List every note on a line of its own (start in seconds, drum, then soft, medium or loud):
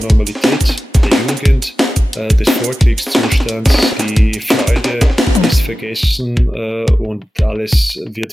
0.01 closed hi-hat soft
0.01 shaker soft
0.10 kick loud
0.10 closed hi-hat medium
0.27 closed hi-hat medium
0.27 open hi-hat medium
0.27 shaker medium
0.35 snare soft
0.44 snare loud
0.44 closed hi-hat medium
0.52 snare medium
0.61 kick medium
0.61 closed hi-hat medium
0.61 shaker medium
0.69 snare soft
0.69 closed hi-hat soft
0.78 closed hi-hat medium
0.95 kick loud
0.95 snare soft
0.95 closed hi-hat medium
0.95 shaker medium
1.03 snare soft
1.12 snare loud
1.12 closed hi-hat medium
1.20 snare soft
1.20 closed hi-hat soft
1.28 snare soft
1.28 closed hi-hat medium
1.28 shaker medium
1.37 closed hi-hat soft
1.37 shaker soft
1.45 kick loud
1.45 closed hi-hat loud
1.45 closed hi-hat medium
1.62 closed hi-hat medium
1.62 shaker medium
1.79 snare loud
1.79 closed hi-hat medium
1.96 kick medium
1.96 closed hi-hat medium
1.96 shaker medium
2.13 closed hi-hat loud
2.13 closed hi-hat medium
2.30 kick loud
2.30 closed hi-hat medium
2.30 shaker medium
2.47 snare loud
2.47 closed hi-hat medium
2.56 snare soft
2.56 closed hi-hat soft
2.64 closed hi-hat medium
2.64 shaker medium
2.72 closed hi-hat soft
2.72 shaker soft
2.81 kick loud
2.81 closed hi-hat loud
2.81 closed hi-hat medium
2.98 closed hi-hat medium
2.98 open hi-hat medium
2.98 shaker medium
3.06 snare soft
3.15 snare loud
3.15 closed hi-hat medium
3.23 snare medium
3.32 kick medium
3.32 closed hi-hat medium
3.32 shaker medium
3.40 snare soft
3.40 closed hi-hat soft
3.49 closed hi-hat medium
3.66 kick loud
3.66 snare medium
3.66 closed hi-hat medium
3.66 shaker medium
3.70 snare medium
3.70 closed hi-hat medium
3.74 snare medium
3.74 snare soft
3.74 closed hi-hat medium
3.78 snare medium
3.78 closed hi-hat medium
3.83 snare loud
3.83 closed hi-hat loud
3.83 closed hi-hat medium
3.91 snare soft
3.91 closed hi-hat soft
3.99 snare medium
3.99 snare soft
3.99 closed hi-hat medium
3.99 shaker medium
4.08 closed hi-hat soft
4.08 shaker soft
4.16 kick loud
4.16 closed hi-hat loud
4.16 closed hi-hat medium
4.33 closed hi-hat medium
4.33 shaker medium
4.42 closed hi-hat soft
4.50 snare loud
4.50 closed hi-hat loud
4.50 closed hi-hat medium
4.59 snare medium
4.59 shaker soft
4.67 kick medium
4.67 closed hi-hat medium
4.67 shaker medium
4.76 snare soft
4.84 snare loud
4.84 closed hi-hat loud
4.84 closed hi-hat medium
5.01 kick loud
5.01 snare loud
5.01 closed hi-hat medium
5.01 shaker medium
5.10 snare soft
5.18 snare loud
5.18 closed hi-hat loud
5.18 closed hi-hat medium
5.18 shaker soft
5.27 kick medium
5.27 snare soft
5.27 closed hi-hat soft
5.35 closed hi-hat medium
5.35 high tom medium
5.35 shaker medium
5.44 snare medium
5.44 closed hi-hat soft
5.44 shaker soft
5.52 kick loud
5.69 closed hi-hat medium
5.86 closed hi-hat medium
6.03 kick medium
6.03 closed hi-hat medium
6.20 closed hi-hat medium
6.37 kick loud
6.37 closed hi-hat medium
6.54 closed hi-hat medium
6.62 closed hi-hat soft
6.71 closed hi-hat medium
6.71 shaker medium
6.79 closed hi-hat soft
6.88 kick loud
6.88 closed hi-hat medium
7.05 closed hi-hat medium
7.05 shaker medium
7.22 closed hi-hat medium
7.39 kick medium
7.39 closed hi-hat medium
7.55 closed hi-hat medium
7.72 kick loud
7.72 closed hi-hat medium
7.89 closed hi-hat medium
7.89 shaker soft
7.98 closed hi-hat soft
8.06 closed hi-hat medium
8.06 shaker soft
8.15 closed hi-hat soft